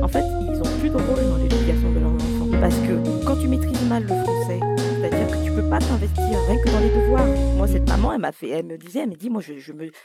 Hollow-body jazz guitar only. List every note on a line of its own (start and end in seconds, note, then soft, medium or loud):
0.98 1.14 F3 medium
0.98 1.14 G#3 medium
0.98 1.15 C#4 medium
2.53 3.19 F3 medium
2.53 3.19 G#3 medium
2.53 3.19 C#4 medium
5.12 5.27 D#3 medium
5.12 5.27 A#3 medium
5.12 5.28 C#4 medium
5.12 5.28 F#4 medium
7.18 7.34 F3 medium
7.18 7.34 G#3 medium
7.18 7.34 C#4 medium